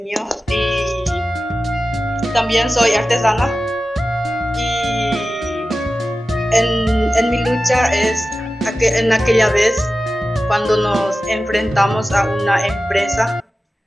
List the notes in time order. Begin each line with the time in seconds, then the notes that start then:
0.48 A#1 F4 C#5, kick, closed hi-hat
0.78 closed hi-hat
1.06 F2 F5, kick, closed hi-hat
1.35 D#4, closed hi-hat
1.50 A#1
1.64 F5, closed hi-hat
1.93 G#1 C#4, closed hi-hat
2.23 D#5, snare, closed hi-hat
2.51 A#1 D#4, closed hi-hat
2.80 C#4 C#5, snare, closed hi-hat
2.95 A#1
3.09 F4, closed hi-hat
3.38 G#2 F4 C#5, kick, closed hi-hat
3.67 closed hi-hat
3.96 A#2 F5, kick, closed hi-hat
4.25 D#4, closed hi-hat
4.41 A#1
4.54 F5, closed hi-hat
4.83 A#1 C#4, closed hi-hat
5.12 D#5, snare, closed hi-hat
5.41 D#2 D#4, closed hi-hat
5.70 C#4 C#5, snare, closed hi-hat
5.85 A#2
6.00 F4, snare, closed hi-hat
6.29 A#1 F4 D#5, kick, closed hi-hat
6.58 closed hi-hat
6.87 C2 F5, kick, closed hi-hat
7.15 D#4, snare, closed hi-hat
7.30 A#1
7.45 A5, closed hi-hat
7.74 D#2 C4 A5, closed hi-hat
7.80 F#5
7.87 A5
8.03 snare, closed hi-hat
8.32 A#1 C#4, closed hi-hat
8.61 C4, snare, closed hi-hat
8.75 A#1
8.90 D#4, closed hi-hat
9.19 A#1 F#4 C5, kick, closed hi-hat
9.48 kick, closed hi-hat
9.77 A#2 D#5, kick, closed hi-hat
10.06 F4, closed hi-hat
10.21 A#1
10.36 C#5, kick, closed hi-hat
10.65 A#1 D#4 C5, snare, closed hi-hat
10.94 snare, closed hi-hat
11.23 C2 F4, closed hi-hat
11.52 D#4, snare
11.67 A#2
11.71 mid tom
11.81 F#4
11.91 floor tom
12.10 A#2 D#4 C#5, kick, closed hi-hat
12.39 closed hi-hat
12.69 F2 F5, kick, closed hi-hat
12.97 C#4 F5, closed hi-hat
13.12 A#2
13.27 F4 F5, closed hi-hat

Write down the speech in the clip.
mío, y, y también soy artesana. Y en, en mi lucha es en aquella vez cuando nos enfrentamos a una empresa,